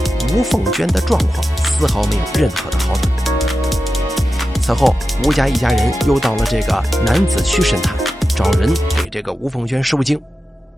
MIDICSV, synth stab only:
0, 0, Header, 1, 2, 480
1, 0, Start_track
1, 0, Key_signature, 6, "major"
1, 0, Tempo, 458015
1, 1258, Time_signature, 4, 2, 24, 8
1, 9485, End_track
2, 0, Start_track
2, 0, Title_t, "Synth stab"
2, 0, Program_c, 0, 62
2, 0, Note_on_c, 0, 63, 79
2, 0, Note_on_c, 0, 65, 74
2, 0, Note_on_c, 0, 72, 88
2, 655, Note_off_c, 0, 63, 0
2, 655, Note_off_c, 0, 65, 0
2, 655, Note_off_c, 0, 72, 0
2, 691, Note_on_c, 0, 63, 86
2, 691, Note_on_c, 0, 65, 81
2, 692, Note_on_c, 0, 72, 97
2, 763, Note_off_c, 0, 63, 0
2, 763, Note_off_c, 0, 65, 0
2, 763, Note_off_c, 0, 72, 0
2, 2457, Note_on_c, 0, 66, 76
2, 2458, Note_on_c, 0, 64, 84
2, 2458, Note_on_c, 0, 73, 93
2, 2585, Note_off_c, 0, 66, 0
2, 2586, Note_off_c, 0, 64, 0
2, 2586, Note_off_c, 0, 73, 0
2, 3417, Note_on_c, 0, 63, 83
2, 3417, Note_on_c, 0, 70, 73
2, 3417, Note_on_c, 0, 73, 91
2, 4494, Note_off_c, 0, 63, 0
2, 4494, Note_off_c, 0, 70, 0
2, 4494, Note_off_c, 0, 73, 0
2, 6296, Note_on_c, 0, 68, 79
2, 6297, Note_on_c, 0, 65, 88
2, 6297, Note_on_c, 0, 70, 93
2, 6425, Note_off_c, 0, 65, 0
2, 6425, Note_off_c, 0, 68, 0
2, 6425, Note_off_c, 0, 70, 0
2, 7258, Note_on_c, 0, 63, 82
2, 7258, Note_on_c, 0, 65, 73
2, 7258, Note_on_c, 0, 72, 89
2, 8335, Note_off_c, 0, 63, 0
2, 8335, Note_off_c, 0, 65, 0
2, 8335, Note_off_c, 0, 72, 0
2, 8371, Note_on_c, 0, 63, 89
2, 8371, Note_on_c, 0, 65, 81
2, 8371, Note_on_c, 0, 72, 96
2, 8443, Note_off_c, 0, 63, 0
2, 8443, Note_off_c, 0, 65, 0
2, 8443, Note_off_c, 0, 72, 0
2, 9485, End_track
0, 0, End_of_file